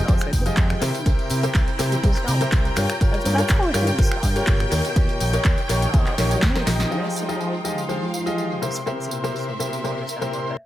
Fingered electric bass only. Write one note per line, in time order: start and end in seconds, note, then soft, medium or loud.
0.08 0.16 F2 medium
0.33 0.48 F1 medium
0.57 0.73 F2 medium
0.82 0.89 C3 loud
1.06 1.14 C2 loud
1.30 1.46 C3 medium
1.55 1.63 C2 loud
1.79 1.94 C3 medium
2.04 2.11 C2 medium
2.28 2.43 C3 medium
2.52 2.68 C2 medium
2.77 2.84 G2 loud
3.01 3.09 G1 medium
3.25 3.41 G2 medium
3.50 3.58 G1 loud
3.74 3.90 G2 medium
3.99 4.06 G1 loud
4.23 4.38 G2 loud
4.47 4.63 G1 medium
4.72 4.80 D#2 loud
4.96 5.04 D#2 loud
5.21 5.36 A#1 medium
5.45 5.53 D#2 loud
5.69 5.85 A#1 medium
5.94 6.02 D#2 loud
6.18 6.34 A#1 medium
6.42 6.50 D#2 medium
6.67 6.82 A#1 medium